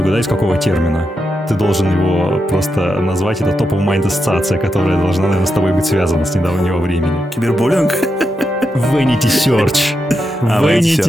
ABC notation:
X:1
M:4/4
L:1/8
Q:1/4=133
K:Gm
V:1 name="Grand piano"
[D,Dd] [G,GB] [D,Dd] [G,Gc]2 [E,Ee]2 [G,GA] | [E,Ee]2 [G,GA] [D,Dd]2 [^F,^FA]2 [D,Dd]- | [D,Dd] [G,GB] [D,Dd] [G,Gc]2 [E,Ee]2 [G,GA] | [E,Ee]2 [G,GA] [D,Dd]2 [^F,^FA]2 [D,Dd] |
z [G,GB] [D,Dd] [G,Gc]2 [G,Gc]2 [E,Ee] | [E,Ee]2 [G,GA] [D,Dd]2 [^F,^FA]2 [D,Dd] |]